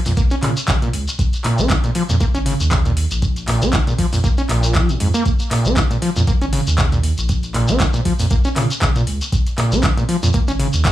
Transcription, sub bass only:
0.06 F2
0.17 A#1
0.43 A#2
0.82 A#2
0.94 C#2
1.59 A#1
2.09 F2
2.35 G#1
2.60 D#2
3.11 A#1
3.62 A#1
4.13 F2
4.49 A#1
5.00 F2
5.65 A#1
6.16 F2
6.42 G#1
6.67 D#2
7.18 A#1
7.69 A#1
8.19 F2
8.31 A#1
8.56 A#2
8.96 A#2
9.07 C#2
9.72 A#1
10.23 F2
10.48 G#1
10.74 D#2

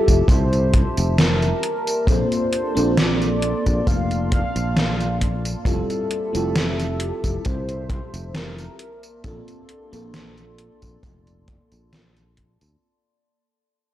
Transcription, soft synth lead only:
Already playing: A4
0.29 C5
1.18 A#4
2.08 C5
2.98 D5
3.88 F5
4.33 F5
5.66 A4
7.46 C5
8.36 A#4
9.25 A4

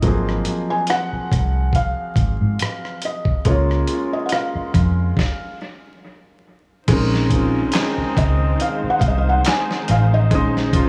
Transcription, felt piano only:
Already playing: D#5
0.70 G#5
0.90 F#5
1.76 F5
3.05 D#5
3.47 C#5
4.13 D#5
4.26 F#5
4.32 F5
8.18 D#5
8.61 F5
8.90 F#5
8.99 F5
9.08 D#5
9.18 F5
9.29 F#5
9.47 G#5
9.91 F5
10.14 D#5

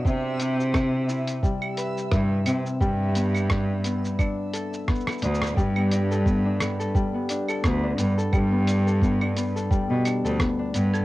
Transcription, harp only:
Already playing: B2 D3 B3 D4 F#4 B4
0.05 C3
0.40 E4
0.74 C4
1.09 E4
1.43 G3
1.78 B4
2.12 E4
2.46 C4
2.81 G3
3.16 B3
3.50 D4
3.85 B3
4.19 D4
4.53 A4
4.88 B3
5.22 D4
5.57 G3
5.76 B3
5.91 D4
6.11 A4
6.26 B3
6.45 D4
6.60 B3
6.79 A4
6.95 G3
7.14 B3
7.29 D4
7.49 A4
7.64 B3
7.83 D4
7.98 B3
8.18 A4
8.33 G3
8.52 B3
8.67 D4
8.87 A4
9.02 B3
9.21 D4
9.36 B3
9.56 A4
9.71 G3
9.90 B3
10.05 D4
10.25 A4
10.40 B3
10.59 D4
10.74 B3
10.94 A4

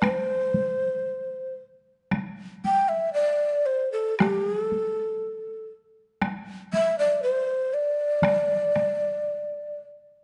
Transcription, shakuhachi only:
0.01 C5
2.65 G5
2.88 E5
3.13 D5
3.66 C5
3.92 A4
4.18 G4
4.45 G#4
4.62 A4
6.73 E5
6.99 D5
7.23 C5
7.74 D5

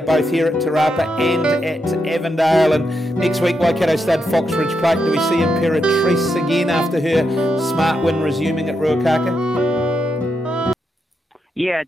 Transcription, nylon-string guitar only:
0.08 D3 C4 F#4 B4
0.53 C4 F#4 B4
0.97 A2
1.18 C4 F#4 B4
1.83 E3 G3 D4 F#4
2.50 G3 D4 F#4
2.72 B2
3.16 G3 D4 F#4
3.60 A2 G3 A#3 C#4
4.26 G3 A#3 C#4
4.48 E3
4.92 G3 A#3 C#4
5.37 G2 F3 B3 E4
6.03 F3 B3 E4
6.25 D3
6.69 F3 B3 E4
7.12 C3 G3 B3 E4
7.78 G3 E4
8.02 G2
8.45 G3 B3 E4
8.88 B2 A3 B3 F#4
9.54 A3 B3 F#4
9.76 B2
10.20 A3 B3 F#4
10.65 B2 G3 D4 F#4

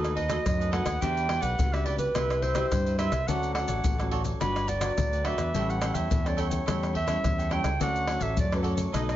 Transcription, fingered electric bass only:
Already playing: D#2
0.46 F#2
0.85 D#2
1.02 E2
1.42 B1
1.59 C#2
2.15 C2
2.72 G2
3.11 C2
3.28 D2
3.68 A1
3.84 A1
4.41 G1
4.98 D2
5.38 E2
5.55 A1
5.95 E2
6.11 E2
6.68 E2
7.24 E2
7.64 C#2
7.81 D2
8.20 A1
8.37 F#2
8.93 B1

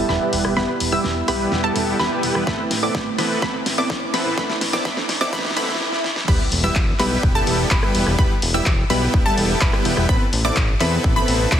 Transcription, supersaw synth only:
0.09 G3 B3 E4 G4 B4
0.57 G3 B3 E4 G4 B4
0.92 G3 B3 E4 G4 E5
1.28 G3 B3 E4 G4 B4
1.64 G3 B3 E4 G4 A4
1.99 G3 B3 E4 G4 B4
2.47 B3 C4 E4 A4 B4
2.83 B3 C4 E4 A4 D5
3.18 B3 C4 E4 A4 B4
3.42 B3 C4 E4 A4 B4
3.78 B3 C4 E4 A4 D5
4.14 B3 C4 E4 A4 B4
4.37 B3 C4 E4 A4 B4
4.73 B3 C4 E4 A4 D5
4.85 B3 C4 E4 A4 B4
5.21 B3 C4 E4 A4 D5
5.33 B3 C4 E4 A4 B4
5.57 B3 C4 E4 A4 B4
6.28 G3 B3 E4 G4 B4
6.64 G3 B3 E4 G4 E5
6.99 G3 B3 E4 G4 B4
7.35 G3 B3 E4 G4 A4
7.71 G3 B3 E4 G4 B4
8.19 G3 B3 E4 G4 B4
8.54 G3 B3 E4 G4 E5
8.90 G3 B3 E4 G4 B4
9.26 G3 B3 E4 G4 A4
9.61 G3 B3 E4 G4 B4
10.09 B3 C4 E4 A4 B4
10.45 B3 C4 E4 A4 D5
10.80 B3 C4 E4 A4 B4
11.16 B3 C4 E4 A4 B4
11.52 B3 C4 E4 A4 B4

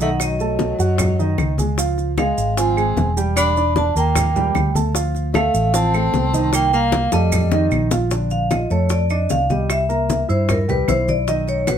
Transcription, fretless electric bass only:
Already playing: B1
0.79 F#2
1.38 C#2
2.38 G#1
2.97 E1
3.96 D#2
4.55 D2
5.54 A1
6.14 C2
7.13 F2
7.72 A#1
8.70 F2
9.30 C2
10.29 G2
10.69 C2
10.88 B1

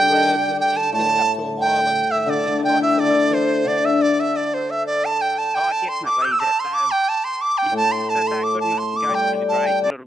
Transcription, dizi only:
Already playing: G5
0.60 G5
0.77 A5
0.93 A5
1.61 G5
2.11 E5
2.30 D5
2.64 G5
2.82 E5
3.00 D5
3.34 C5
3.68 D5
3.85 E5
4.02 D5
4.20 E5
4.36 D5
4.54 C5
4.70 E5
4.87 D5
5.05 A5
5.21 G5
5.38 A5
5.55 G5
5.72 A5
5.89 C6
6.05 D6
6.22 E6 G6
6.32 E6
6.40 A5
6.60 C6
6.74 D6
6.91 G5
7.09 A5
7.24 C6
7.41 D6
7.58 G5
7.77 A5
7.92 C6
8.09 A5
8.27 C6
8.43 D6
8.60 A5
8.78 C6
8.96 D6
9.15 G5
9.49 A5
9.66 G5
9.83 D5

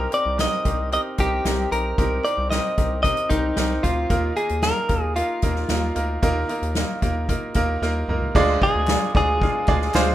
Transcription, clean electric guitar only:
Already playing: A#4
0.14 D5
0.41 D#5
0.93 D#5
1.20 G4
1.72 A#4
2.25 D5
2.50 D#5
3.03 D#5
3.30 D#4
3.83 F4
4.37 G#4
4.63 A#4
5.16 F4
8.63 G#4
9.17 G#4

